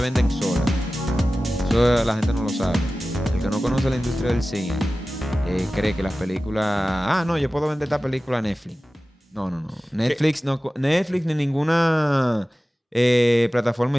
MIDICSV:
0, 0, Header, 1, 4, 480
1, 0, Start_track
1, 0, Tempo, 517241
1, 142, Time_signature, 4, 2, 24, 8
1, 12745, End_track
2, 0, Start_track
2, 0, Title_t, "Analog polysynth"
2, 0, Program_c, 0, 90
2, 136, Note_on_c, 0, 51, 80
2, 142, Note_on_c, 0, 54, 75
2, 146, Note_on_c, 0, 58, 76
2, 153, Note_on_c, 0, 61, 88
2, 833, Note_off_c, 0, 51, 0
2, 836, Note_off_c, 0, 54, 0
2, 838, Note_off_c, 0, 58, 0
2, 842, Note_off_c, 0, 61, 0
2, 854, Note_on_c, 0, 51, 75
2, 860, Note_on_c, 0, 54, 70
2, 867, Note_on_c, 0, 58, 73
2, 873, Note_on_c, 0, 61, 85
2, 1805, Note_off_c, 0, 51, 0
2, 1808, Note_off_c, 0, 54, 0
2, 1812, Note_off_c, 0, 58, 0
2, 1815, Note_off_c, 0, 61, 0
2, 2054, Note_on_c, 0, 52, 78
2, 2059, Note_on_c, 0, 56, 75
2, 2066, Note_on_c, 0, 58, 76
2, 2071, Note_on_c, 0, 61, 90
2, 2753, Note_off_c, 0, 52, 0
2, 2755, Note_off_c, 0, 56, 0
2, 2758, Note_off_c, 0, 58, 0
2, 2761, Note_off_c, 0, 61, 0
2, 2775, Note_on_c, 0, 52, 77
2, 2782, Note_on_c, 0, 56, 72
2, 2789, Note_on_c, 0, 58, 70
2, 2795, Note_on_c, 0, 61, 84
2, 3717, Note_off_c, 0, 52, 0
2, 3721, Note_off_c, 0, 56, 0
2, 3724, Note_off_c, 0, 58, 0
2, 3727, Note_off_c, 0, 61, 0
2, 3739, Note_on_c, 0, 52, 72
2, 3742, Note_on_c, 0, 56, 66
2, 3745, Note_on_c, 0, 58, 66
2, 3749, Note_on_c, 0, 64, 82
2, 3955, Note_off_c, 0, 52, 0
2, 3956, Note_off_c, 0, 56, 0
2, 3958, Note_off_c, 0, 58, 0
2, 3960, Note_off_c, 0, 64, 0
2, 3976, Note_on_c, 0, 52, 82
2, 3982, Note_on_c, 0, 56, 73
2, 3988, Note_on_c, 0, 59, 74
2, 3994, Note_on_c, 0, 63, 87
2, 4674, Note_off_c, 0, 52, 0
2, 4676, Note_off_c, 0, 56, 0
2, 4680, Note_off_c, 0, 59, 0
2, 4682, Note_off_c, 0, 63, 0
2, 4694, Note_on_c, 0, 52, 75
2, 4699, Note_on_c, 0, 56, 67
2, 4706, Note_on_c, 0, 59, 69
2, 4712, Note_on_c, 0, 63, 86
2, 5872, Note_off_c, 0, 52, 0
2, 5875, Note_off_c, 0, 56, 0
2, 5879, Note_off_c, 0, 59, 0
2, 5881, Note_off_c, 0, 63, 0
2, 5892, Note_on_c, 0, 54, 78
2, 5897, Note_on_c, 0, 58, 73
2, 5904, Note_on_c, 0, 61, 72
2, 5909, Note_on_c, 0, 63, 86
2, 6591, Note_off_c, 0, 54, 0
2, 6594, Note_off_c, 0, 58, 0
2, 6598, Note_off_c, 0, 61, 0
2, 6600, Note_off_c, 0, 63, 0
2, 6610, Note_on_c, 0, 54, 77
2, 6616, Note_on_c, 0, 58, 71
2, 6621, Note_on_c, 0, 61, 69
2, 6628, Note_on_c, 0, 63, 82
2, 7563, Note_off_c, 0, 54, 0
2, 7566, Note_off_c, 0, 58, 0
2, 7569, Note_off_c, 0, 61, 0
2, 7572, Note_off_c, 0, 63, 0
2, 7812, Note_on_c, 0, 51, 79
2, 7818, Note_on_c, 0, 54, 71
2, 7825, Note_on_c, 0, 58, 75
2, 7830, Note_on_c, 0, 61, 88
2, 8511, Note_off_c, 0, 51, 0
2, 8514, Note_off_c, 0, 54, 0
2, 8518, Note_off_c, 0, 58, 0
2, 8520, Note_off_c, 0, 61, 0
2, 8532, Note_on_c, 0, 51, 75
2, 8540, Note_on_c, 0, 54, 70
2, 8544, Note_on_c, 0, 58, 70
2, 8550, Note_on_c, 0, 61, 84
2, 9484, Note_off_c, 0, 51, 0
2, 9488, Note_off_c, 0, 54, 0
2, 9490, Note_off_c, 0, 58, 0
2, 9493, Note_off_c, 0, 61, 0
2, 9738, Note_on_c, 0, 52, 79
2, 9744, Note_on_c, 0, 56, 74
2, 9750, Note_on_c, 0, 58, 71
2, 9756, Note_on_c, 0, 61, 87
2, 10434, Note_off_c, 0, 52, 0
2, 10437, Note_off_c, 0, 56, 0
2, 10441, Note_off_c, 0, 58, 0
2, 10444, Note_off_c, 0, 61, 0
2, 10457, Note_on_c, 0, 52, 78
2, 10463, Note_on_c, 0, 56, 68
2, 10469, Note_on_c, 0, 58, 69
2, 10475, Note_on_c, 0, 61, 81
2, 11398, Note_off_c, 0, 52, 0
2, 11401, Note_off_c, 0, 56, 0
2, 11404, Note_off_c, 0, 58, 0
2, 11407, Note_off_c, 0, 61, 0
2, 11420, Note_on_c, 0, 52, 69
2, 11422, Note_on_c, 0, 56, 64
2, 11425, Note_on_c, 0, 58, 67
2, 11429, Note_on_c, 0, 64, 78
2, 11635, Note_off_c, 0, 52, 0
2, 11636, Note_off_c, 0, 56, 0
2, 11638, Note_off_c, 0, 58, 0
2, 11640, Note_off_c, 0, 64, 0
2, 12745, End_track
3, 0, Start_track
3, 0, Title_t, "Analog synth bass"
3, 0, Program_c, 1, 38
3, 144, Note_on_c, 1, 35, 93
3, 250, Note_off_c, 1, 35, 0
3, 517, Note_on_c, 1, 35, 93
3, 602, Note_off_c, 1, 35, 0
3, 865, Note_on_c, 1, 35, 43
3, 970, Note_off_c, 1, 35, 0
3, 998, Note_on_c, 1, 35, 102
3, 1346, Note_on_c, 1, 30, 95
3, 1360, Note_off_c, 1, 35, 0
3, 1450, Note_off_c, 1, 30, 0
3, 1479, Note_on_c, 1, 30, 100
3, 1664, Note_off_c, 1, 30, 0
3, 1718, Note_on_c, 1, 35, 88
3, 1802, Note_off_c, 1, 35, 0
3, 1823, Note_on_c, 1, 30, 86
3, 1929, Note_off_c, 1, 30, 0
3, 2438, Note_on_c, 1, 30, 93
3, 2522, Note_off_c, 1, 30, 0
3, 2785, Note_on_c, 1, 30, 43
3, 2890, Note_off_c, 1, 30, 0
3, 2920, Note_on_c, 1, 30, 103
3, 3230, Note_off_c, 1, 30, 0
3, 3400, Note_on_c, 1, 30, 87
3, 3484, Note_off_c, 1, 30, 0
3, 3641, Note_on_c, 1, 34, 82
3, 3724, Note_off_c, 1, 34, 0
3, 3748, Note_on_c, 1, 28, 80
3, 3882, Note_on_c, 1, 34, 83
3, 3896, Note_off_c, 1, 28, 0
3, 3964, Note_off_c, 1, 34, 0
3, 3986, Note_on_c, 1, 37, 93
3, 4091, Note_off_c, 1, 37, 0
3, 4357, Note_on_c, 1, 37, 92
3, 4442, Note_off_c, 1, 37, 0
3, 4701, Note_on_c, 1, 37, 43
3, 4808, Note_off_c, 1, 37, 0
3, 4836, Note_on_c, 1, 37, 105
3, 5183, Note_on_c, 1, 32, 93
3, 5197, Note_off_c, 1, 37, 0
3, 5289, Note_off_c, 1, 32, 0
3, 5317, Note_on_c, 1, 32, 96
3, 5503, Note_off_c, 1, 32, 0
3, 5557, Note_on_c, 1, 37, 87
3, 5642, Note_off_c, 1, 37, 0
3, 5664, Note_on_c, 1, 37, 82
3, 5770, Note_off_c, 1, 37, 0
3, 6277, Note_on_c, 1, 39, 88
3, 6362, Note_off_c, 1, 39, 0
3, 6626, Note_on_c, 1, 39, 42
3, 6731, Note_off_c, 1, 39, 0
3, 6756, Note_on_c, 1, 39, 103
3, 7068, Note_off_c, 1, 39, 0
3, 7235, Note_on_c, 1, 39, 88
3, 7321, Note_off_c, 1, 39, 0
3, 7478, Note_on_c, 1, 37, 96
3, 7562, Note_off_c, 1, 37, 0
3, 7586, Note_on_c, 1, 35, 100
3, 7691, Note_off_c, 1, 35, 0
3, 7824, Note_on_c, 1, 35, 93
3, 7930, Note_off_c, 1, 35, 0
3, 8198, Note_on_c, 1, 35, 90
3, 8282, Note_off_c, 1, 35, 0
3, 8546, Note_on_c, 1, 35, 42
3, 8650, Note_off_c, 1, 35, 0
3, 8679, Note_on_c, 1, 35, 102
3, 9026, Note_on_c, 1, 30, 93
3, 9040, Note_off_c, 1, 35, 0
3, 9131, Note_off_c, 1, 30, 0
3, 9160, Note_on_c, 1, 30, 93
3, 9345, Note_off_c, 1, 30, 0
3, 9400, Note_on_c, 1, 35, 88
3, 9483, Note_off_c, 1, 35, 0
3, 9510, Note_on_c, 1, 30, 82
3, 9612, Note_off_c, 1, 30, 0
3, 10121, Note_on_c, 1, 30, 92
3, 10204, Note_off_c, 1, 30, 0
3, 10466, Note_on_c, 1, 30, 41
3, 10570, Note_off_c, 1, 30, 0
3, 10597, Note_on_c, 1, 30, 102
3, 10909, Note_off_c, 1, 30, 0
3, 11426, Note_on_c, 1, 37, 97
3, 11530, Note_off_c, 1, 37, 0
3, 11558, Note_on_c, 1, 28, 90
3, 11642, Note_off_c, 1, 28, 0
3, 12745, End_track
4, 0, Start_track
4, 0, Title_t, "Drums"
4, 37, Note_on_c, 9, 42, 37
4, 41, Note_on_c, 9, 69, 31
4, 130, Note_off_c, 9, 42, 0
4, 134, Note_off_c, 9, 69, 0
4, 144, Note_on_c, 9, 36, 119
4, 145, Note_on_c, 9, 42, 85
4, 148, Note_on_c, 9, 69, 39
4, 236, Note_off_c, 9, 36, 0
4, 237, Note_off_c, 9, 42, 0
4, 241, Note_off_c, 9, 69, 0
4, 277, Note_on_c, 9, 42, 36
4, 281, Note_on_c, 9, 69, 29
4, 370, Note_off_c, 9, 42, 0
4, 374, Note_off_c, 9, 69, 0
4, 386, Note_on_c, 9, 46, 112
4, 389, Note_on_c, 9, 69, 73
4, 478, Note_off_c, 9, 46, 0
4, 482, Note_off_c, 9, 69, 0
4, 519, Note_on_c, 9, 42, 37
4, 522, Note_on_c, 9, 69, 30
4, 612, Note_off_c, 9, 42, 0
4, 615, Note_off_c, 9, 69, 0
4, 624, Note_on_c, 9, 36, 119
4, 624, Note_on_c, 9, 42, 85
4, 625, Note_on_c, 9, 38, 121
4, 628, Note_on_c, 9, 69, 43
4, 717, Note_off_c, 9, 36, 0
4, 717, Note_off_c, 9, 38, 0
4, 717, Note_off_c, 9, 42, 0
4, 720, Note_off_c, 9, 69, 0
4, 758, Note_on_c, 9, 42, 36
4, 850, Note_off_c, 9, 42, 0
4, 863, Note_on_c, 9, 46, 102
4, 866, Note_on_c, 9, 69, 70
4, 955, Note_off_c, 9, 46, 0
4, 959, Note_off_c, 9, 69, 0
4, 995, Note_on_c, 9, 42, 37
4, 999, Note_on_c, 9, 69, 30
4, 1088, Note_off_c, 9, 42, 0
4, 1092, Note_off_c, 9, 69, 0
4, 1104, Note_on_c, 9, 36, 116
4, 1104, Note_on_c, 9, 42, 90
4, 1107, Note_on_c, 9, 69, 41
4, 1197, Note_off_c, 9, 36, 0
4, 1197, Note_off_c, 9, 42, 0
4, 1200, Note_off_c, 9, 69, 0
4, 1237, Note_on_c, 9, 42, 37
4, 1330, Note_off_c, 9, 42, 0
4, 1344, Note_on_c, 9, 46, 104
4, 1347, Note_on_c, 9, 69, 69
4, 1437, Note_off_c, 9, 46, 0
4, 1440, Note_off_c, 9, 69, 0
4, 1478, Note_on_c, 9, 42, 36
4, 1481, Note_on_c, 9, 69, 30
4, 1570, Note_off_c, 9, 42, 0
4, 1574, Note_off_c, 9, 69, 0
4, 1585, Note_on_c, 9, 36, 116
4, 1585, Note_on_c, 9, 42, 86
4, 1586, Note_on_c, 9, 38, 120
4, 1589, Note_on_c, 9, 69, 42
4, 1678, Note_off_c, 9, 36, 0
4, 1678, Note_off_c, 9, 42, 0
4, 1679, Note_off_c, 9, 38, 0
4, 1682, Note_off_c, 9, 69, 0
4, 1718, Note_on_c, 9, 42, 36
4, 1721, Note_on_c, 9, 69, 29
4, 1811, Note_off_c, 9, 42, 0
4, 1814, Note_off_c, 9, 69, 0
4, 1824, Note_on_c, 9, 46, 102
4, 1828, Note_on_c, 9, 69, 70
4, 1917, Note_off_c, 9, 46, 0
4, 1920, Note_off_c, 9, 69, 0
4, 1957, Note_on_c, 9, 42, 37
4, 1961, Note_on_c, 9, 69, 30
4, 2050, Note_off_c, 9, 42, 0
4, 2054, Note_off_c, 9, 69, 0
4, 2065, Note_on_c, 9, 42, 84
4, 2066, Note_on_c, 9, 36, 114
4, 2069, Note_on_c, 9, 69, 40
4, 2158, Note_off_c, 9, 42, 0
4, 2159, Note_off_c, 9, 36, 0
4, 2161, Note_off_c, 9, 69, 0
4, 2197, Note_on_c, 9, 42, 36
4, 2200, Note_on_c, 9, 69, 29
4, 2290, Note_off_c, 9, 42, 0
4, 2293, Note_off_c, 9, 69, 0
4, 2305, Note_on_c, 9, 46, 108
4, 2308, Note_on_c, 9, 69, 74
4, 2397, Note_off_c, 9, 46, 0
4, 2401, Note_off_c, 9, 69, 0
4, 2439, Note_on_c, 9, 42, 35
4, 2442, Note_on_c, 9, 69, 31
4, 2531, Note_off_c, 9, 42, 0
4, 2535, Note_off_c, 9, 69, 0
4, 2546, Note_on_c, 9, 36, 114
4, 2548, Note_on_c, 9, 38, 115
4, 2548, Note_on_c, 9, 42, 88
4, 2551, Note_on_c, 9, 69, 42
4, 2639, Note_off_c, 9, 36, 0
4, 2640, Note_off_c, 9, 42, 0
4, 2641, Note_off_c, 9, 38, 0
4, 2644, Note_off_c, 9, 69, 0
4, 2680, Note_on_c, 9, 42, 35
4, 2773, Note_off_c, 9, 42, 0
4, 2787, Note_on_c, 9, 46, 100
4, 2790, Note_on_c, 9, 69, 72
4, 2879, Note_off_c, 9, 46, 0
4, 2883, Note_off_c, 9, 69, 0
4, 2921, Note_on_c, 9, 42, 35
4, 2925, Note_on_c, 9, 69, 31
4, 3014, Note_off_c, 9, 42, 0
4, 3017, Note_off_c, 9, 69, 0
4, 3026, Note_on_c, 9, 36, 117
4, 3030, Note_on_c, 9, 42, 85
4, 3034, Note_on_c, 9, 69, 43
4, 3119, Note_off_c, 9, 36, 0
4, 3123, Note_off_c, 9, 42, 0
4, 3127, Note_off_c, 9, 69, 0
4, 3163, Note_on_c, 9, 42, 35
4, 3166, Note_on_c, 9, 69, 28
4, 3255, Note_off_c, 9, 42, 0
4, 3259, Note_off_c, 9, 69, 0
4, 3268, Note_on_c, 9, 46, 99
4, 3271, Note_on_c, 9, 69, 71
4, 3360, Note_off_c, 9, 46, 0
4, 3364, Note_off_c, 9, 69, 0
4, 3400, Note_on_c, 9, 42, 34
4, 3404, Note_on_c, 9, 69, 31
4, 3493, Note_off_c, 9, 42, 0
4, 3496, Note_off_c, 9, 69, 0
4, 3506, Note_on_c, 9, 36, 109
4, 3507, Note_on_c, 9, 42, 83
4, 3508, Note_on_c, 9, 38, 115
4, 3511, Note_on_c, 9, 69, 40
4, 3599, Note_off_c, 9, 36, 0
4, 3600, Note_off_c, 9, 38, 0
4, 3600, Note_off_c, 9, 42, 0
4, 3603, Note_off_c, 9, 69, 0
4, 3638, Note_on_c, 9, 42, 34
4, 3641, Note_on_c, 9, 69, 28
4, 3730, Note_off_c, 9, 42, 0
4, 3734, Note_off_c, 9, 69, 0
4, 3745, Note_on_c, 9, 46, 101
4, 3748, Note_on_c, 9, 69, 71
4, 3838, Note_off_c, 9, 46, 0
4, 3841, Note_off_c, 9, 69, 0
4, 3878, Note_on_c, 9, 42, 36
4, 3882, Note_on_c, 9, 69, 30
4, 3971, Note_off_c, 9, 42, 0
4, 3974, Note_off_c, 9, 69, 0
4, 3986, Note_on_c, 9, 36, 106
4, 4079, Note_off_c, 9, 36, 0
4, 4223, Note_on_c, 9, 46, 100
4, 4316, Note_off_c, 9, 46, 0
4, 4464, Note_on_c, 9, 38, 108
4, 4466, Note_on_c, 9, 36, 109
4, 4556, Note_off_c, 9, 38, 0
4, 4559, Note_off_c, 9, 36, 0
4, 4704, Note_on_c, 9, 46, 96
4, 4797, Note_off_c, 9, 46, 0
4, 4945, Note_on_c, 9, 36, 109
4, 5038, Note_off_c, 9, 36, 0
4, 5184, Note_on_c, 9, 46, 94
4, 5277, Note_off_c, 9, 46, 0
4, 5425, Note_on_c, 9, 36, 104
4, 5426, Note_on_c, 9, 38, 109
4, 5518, Note_off_c, 9, 36, 0
4, 5518, Note_off_c, 9, 38, 0
4, 5663, Note_on_c, 9, 46, 100
4, 5756, Note_off_c, 9, 46, 0
4, 5904, Note_on_c, 9, 36, 103
4, 5997, Note_off_c, 9, 36, 0
4, 6142, Note_on_c, 9, 46, 97
4, 6235, Note_off_c, 9, 46, 0
4, 6384, Note_on_c, 9, 36, 106
4, 6384, Note_on_c, 9, 38, 106
4, 6476, Note_off_c, 9, 38, 0
4, 6477, Note_off_c, 9, 36, 0
4, 6623, Note_on_c, 9, 46, 91
4, 6716, Note_off_c, 9, 46, 0
4, 6864, Note_on_c, 9, 36, 104
4, 6956, Note_off_c, 9, 36, 0
4, 7104, Note_on_c, 9, 46, 96
4, 7197, Note_off_c, 9, 46, 0
4, 7343, Note_on_c, 9, 36, 103
4, 7344, Note_on_c, 9, 38, 105
4, 7436, Note_off_c, 9, 36, 0
4, 7437, Note_off_c, 9, 38, 0
4, 7584, Note_on_c, 9, 46, 91
4, 7677, Note_off_c, 9, 46, 0
4, 7824, Note_on_c, 9, 36, 106
4, 7917, Note_off_c, 9, 36, 0
4, 8063, Note_on_c, 9, 46, 93
4, 8156, Note_off_c, 9, 46, 0
4, 8304, Note_on_c, 9, 38, 109
4, 8305, Note_on_c, 9, 36, 103
4, 8397, Note_off_c, 9, 36, 0
4, 8397, Note_off_c, 9, 38, 0
4, 8543, Note_on_c, 9, 46, 90
4, 8636, Note_off_c, 9, 46, 0
4, 8785, Note_on_c, 9, 36, 105
4, 8878, Note_off_c, 9, 36, 0
4, 9025, Note_on_c, 9, 46, 88
4, 9118, Note_off_c, 9, 46, 0
4, 9265, Note_on_c, 9, 36, 99
4, 9266, Note_on_c, 9, 38, 106
4, 9358, Note_off_c, 9, 36, 0
4, 9359, Note_off_c, 9, 38, 0
4, 9506, Note_on_c, 9, 46, 92
4, 9599, Note_off_c, 9, 46, 0
4, 9745, Note_on_c, 9, 36, 103
4, 9838, Note_off_c, 9, 36, 0
4, 9987, Note_on_c, 9, 46, 95
4, 10079, Note_off_c, 9, 46, 0
4, 10226, Note_on_c, 9, 36, 103
4, 10226, Note_on_c, 9, 38, 113
4, 10319, Note_off_c, 9, 36, 0
4, 10319, Note_off_c, 9, 38, 0
4, 10466, Note_on_c, 9, 46, 89
4, 10559, Note_off_c, 9, 46, 0
4, 10599, Note_on_c, 9, 46, 53
4, 10692, Note_off_c, 9, 46, 0
4, 10705, Note_on_c, 9, 36, 102
4, 10798, Note_off_c, 9, 36, 0
4, 10946, Note_on_c, 9, 46, 88
4, 11039, Note_off_c, 9, 46, 0
4, 11186, Note_on_c, 9, 36, 102
4, 11187, Note_on_c, 9, 38, 108
4, 11279, Note_off_c, 9, 36, 0
4, 11279, Note_off_c, 9, 38, 0
4, 11425, Note_on_c, 9, 46, 92
4, 11518, Note_off_c, 9, 46, 0
4, 12745, End_track
0, 0, End_of_file